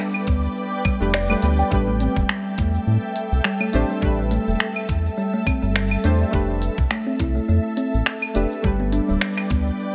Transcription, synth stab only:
0, 0, Header, 1, 2, 480
1, 0, Start_track
1, 0, Key_signature, 0, "minor"
1, 0, Tempo, 576923
1, 1428, Time_signature, 4, 2, 24, 8
1, 8276, End_track
2, 0, Start_track
2, 0, Title_t, "Synth stab"
2, 0, Program_c, 0, 62
2, 0, Control_c, 0, 64, 127
2, 0, Note_on_c, 0, 57, 97
2, 0, Note_on_c, 0, 62, 83
2, 0, Note_on_c, 0, 67, 90
2, 0, Note_on_c, 0, 71, 110
2, 806, Note_off_c, 0, 57, 0
2, 811, Note_off_c, 0, 62, 0
2, 817, Note_off_c, 0, 67, 0
2, 821, Note_off_c, 0, 71, 0
2, 830, Note_on_c, 0, 57, 92
2, 835, Note_on_c, 0, 62, 92
2, 841, Note_on_c, 0, 67, 87
2, 847, Note_on_c, 0, 71, 101
2, 1043, Note_off_c, 0, 57, 0
2, 1046, Note_off_c, 0, 62, 0
2, 1049, Note_off_c, 0, 67, 0
2, 1052, Note_off_c, 0, 71, 0
2, 1072, Note_on_c, 0, 57, 101
2, 1077, Note_on_c, 0, 62, 88
2, 1084, Note_on_c, 0, 67, 85
2, 1089, Note_on_c, 0, 71, 104
2, 1157, Note_off_c, 0, 57, 0
2, 1160, Note_off_c, 0, 62, 0
2, 1164, Note_off_c, 0, 67, 0
2, 1166, Note_off_c, 0, 71, 0
2, 1180, Note_on_c, 0, 57, 87
2, 1185, Note_on_c, 0, 62, 75
2, 1190, Note_on_c, 0, 67, 75
2, 1198, Note_on_c, 0, 71, 94
2, 1398, Note_off_c, 0, 57, 0
2, 1401, Note_off_c, 0, 62, 0
2, 1403, Note_off_c, 0, 67, 0
2, 1407, Note_off_c, 0, 71, 0
2, 1414, Note_on_c, 0, 57, 100
2, 1423, Note_on_c, 0, 62, 84
2, 1436, Note_on_c, 0, 67, 84
2, 1438, Control_c, 0, 64, 0
2, 1445, Note_on_c, 0, 71, 112
2, 1565, Control_c, 0, 64, 127
2, 3075, Note_off_c, 0, 57, 0
2, 3080, Note_off_c, 0, 62, 0
2, 3086, Note_off_c, 0, 67, 0
2, 3091, Note_off_c, 0, 71, 0
2, 3100, Note_on_c, 0, 57, 90
2, 3105, Note_on_c, 0, 62, 87
2, 3112, Note_on_c, 0, 67, 91
2, 3117, Note_on_c, 0, 72, 101
2, 3318, Note_off_c, 0, 57, 0
2, 3320, Note_off_c, 0, 62, 0
2, 3324, Note_off_c, 0, 67, 0
2, 3327, Note_off_c, 0, 72, 0
2, 3336, Note_on_c, 0, 57, 98
2, 3346, Note_on_c, 0, 62, 91
2, 3356, Note_on_c, 0, 67, 95
2, 3367, Note_on_c, 0, 71, 109
2, 4996, Note_off_c, 0, 57, 0
2, 5001, Note_off_c, 0, 62, 0
2, 5006, Note_off_c, 0, 67, 0
2, 5012, Note_off_c, 0, 71, 0
2, 5019, Note_on_c, 0, 57, 92
2, 5025, Note_on_c, 0, 62, 84
2, 5030, Note_on_c, 0, 67, 84
2, 5033, Note_on_c, 0, 72, 101
2, 5238, Note_off_c, 0, 57, 0
2, 5240, Note_off_c, 0, 62, 0
2, 5243, Note_off_c, 0, 67, 0
2, 5245, Note_off_c, 0, 72, 0
2, 5247, Note_on_c, 0, 57, 100
2, 5260, Note_on_c, 0, 62, 90
2, 5270, Note_on_c, 0, 67, 89
2, 5280, Control_c, 0, 64, 0
2, 5281, Note_on_c, 0, 71, 104
2, 5444, Control_c, 0, 64, 127
2, 6911, Note_off_c, 0, 57, 0
2, 6918, Note_off_c, 0, 62, 0
2, 6923, Note_off_c, 0, 67, 0
2, 6928, Note_off_c, 0, 71, 0
2, 6936, Note_on_c, 0, 57, 91
2, 6945, Note_on_c, 0, 62, 85
2, 6950, Note_on_c, 0, 67, 82
2, 6956, Note_on_c, 0, 71, 96
2, 7156, Note_off_c, 0, 57, 0
2, 7161, Note_off_c, 0, 62, 0
2, 7163, Note_off_c, 0, 67, 0
2, 7166, Note_off_c, 0, 71, 0
2, 7174, Note_on_c, 0, 57, 95
2, 7185, Note_on_c, 0, 62, 86
2, 7197, Note_on_c, 0, 67, 94
2, 7200, Control_c, 0, 64, 0
2, 7206, Note_on_c, 0, 71, 111
2, 7357, Control_c, 0, 64, 127
2, 8276, Note_off_c, 0, 57, 0
2, 8276, Note_off_c, 0, 62, 0
2, 8276, Note_off_c, 0, 67, 0
2, 8276, Note_off_c, 0, 71, 0
2, 8276, End_track
0, 0, End_of_file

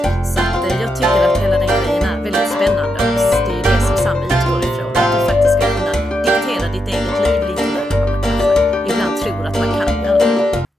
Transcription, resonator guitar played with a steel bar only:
0, 0, Header, 1, 2, 480
1, 0, Start_track
1, 0, Key_signature, -2, "minor"
1, 0, Tempo, 327869
1, 60, Time_signature, 4, 2, 24, 8
1, 15592, End_track
2, 0, Start_track
2, 0, Title_t, "Resonator guitar played with a steel bar"
2, 0, Program_c, 0, 25
2, 58, Note_on_c, 0, 79, 100
2, 299, Note_off_c, 0, 79, 0
2, 544, Note_on_c, 0, 79, 93
2, 782, Note_off_c, 0, 79, 0
2, 791, Note_on_c, 0, 77, 100
2, 1017, Note_off_c, 0, 77, 0
2, 1027, Note_on_c, 0, 79, 93
2, 1260, Note_off_c, 0, 79, 0
2, 1266, Note_on_c, 0, 77, 93
2, 1494, Note_off_c, 0, 77, 0
2, 1502, Note_on_c, 0, 74, 89
2, 1741, Note_off_c, 0, 74, 0
2, 1755, Note_on_c, 0, 77, 76
2, 1979, Note_off_c, 0, 77, 0
2, 1987, Note_on_c, 0, 74, 92
2, 2224, Note_off_c, 0, 74, 0
2, 2241, Note_on_c, 0, 72, 84
2, 2462, Note_off_c, 0, 72, 0
2, 2471, Note_on_c, 0, 70, 102
2, 3398, Note_off_c, 0, 70, 0
2, 3670, Note_on_c, 0, 74, 105
2, 3896, Note_off_c, 0, 74, 0
2, 3903, Note_on_c, 0, 72, 91
2, 4142, Note_off_c, 0, 72, 0
2, 4149, Note_on_c, 0, 70, 89
2, 4375, Note_off_c, 0, 70, 0
2, 4376, Note_on_c, 0, 67, 91
2, 4618, Note_off_c, 0, 67, 0
2, 4632, Note_on_c, 0, 74, 96
2, 4856, Note_off_c, 0, 74, 0
2, 4862, Note_on_c, 0, 72, 105
2, 5101, Note_off_c, 0, 72, 0
2, 5117, Note_on_c, 0, 70, 106
2, 5339, Note_off_c, 0, 70, 0
2, 5347, Note_on_c, 0, 67, 84
2, 5583, Note_off_c, 0, 67, 0
2, 5594, Note_on_c, 0, 74, 93
2, 5817, Note_off_c, 0, 74, 0
2, 5825, Note_on_c, 0, 72, 102
2, 6054, Note_off_c, 0, 72, 0
2, 6071, Note_on_c, 0, 72, 85
2, 6295, Note_off_c, 0, 72, 0
2, 6301, Note_on_c, 0, 67, 107
2, 6539, Note_off_c, 0, 67, 0
2, 6548, Note_on_c, 0, 65, 91
2, 7012, Note_off_c, 0, 65, 0
2, 7256, Note_on_c, 0, 79, 114
2, 7496, Note_off_c, 0, 79, 0
2, 7497, Note_on_c, 0, 77, 79
2, 7727, Note_off_c, 0, 77, 0
2, 7735, Note_on_c, 0, 74, 101
2, 7969, Note_off_c, 0, 74, 0
2, 7975, Note_on_c, 0, 72, 87
2, 8202, Note_off_c, 0, 72, 0
2, 8208, Note_on_c, 0, 70, 102
2, 8450, Note_on_c, 0, 67, 97
2, 8451, Note_off_c, 0, 70, 0
2, 8683, Note_off_c, 0, 67, 0
2, 8687, Note_on_c, 0, 65, 96
2, 8931, Note_off_c, 0, 65, 0
2, 8942, Note_on_c, 0, 67, 107
2, 9634, Note_off_c, 0, 67, 0
2, 10374, Note_on_c, 0, 74, 107
2, 10605, Note_off_c, 0, 74, 0
2, 10618, Note_on_c, 0, 70, 98
2, 10857, Note_off_c, 0, 70, 0
2, 10862, Note_on_c, 0, 67, 90
2, 11090, Note_off_c, 0, 67, 0
2, 11099, Note_on_c, 0, 70, 100
2, 11338, Note_off_c, 0, 70, 0
2, 11348, Note_on_c, 0, 74, 92
2, 11573, Note_off_c, 0, 74, 0
2, 11575, Note_on_c, 0, 70, 83
2, 11815, Note_off_c, 0, 70, 0
2, 11816, Note_on_c, 0, 67, 92
2, 12047, Note_off_c, 0, 67, 0
2, 12052, Note_on_c, 0, 70, 96
2, 12294, Note_off_c, 0, 70, 0
2, 12295, Note_on_c, 0, 74, 100
2, 12527, Note_off_c, 0, 74, 0
2, 12533, Note_on_c, 0, 70, 105
2, 12775, Note_off_c, 0, 70, 0
2, 12779, Note_on_c, 0, 67, 100
2, 13009, Note_off_c, 0, 67, 0
2, 13014, Note_on_c, 0, 70, 105
2, 13255, Note_off_c, 0, 70, 0
2, 13255, Note_on_c, 0, 67, 94
2, 14192, Note_off_c, 0, 67, 0
2, 14451, Note_on_c, 0, 77, 115
2, 14694, Note_off_c, 0, 77, 0
2, 14702, Note_on_c, 0, 74, 102
2, 14930, Note_off_c, 0, 74, 0
2, 14940, Note_on_c, 0, 72, 86
2, 15178, Note_off_c, 0, 72, 0
2, 15184, Note_on_c, 0, 70, 83
2, 15411, Note_off_c, 0, 70, 0
2, 15420, Note_on_c, 0, 77, 107
2, 15592, Note_off_c, 0, 77, 0
2, 15592, End_track
0, 0, End_of_file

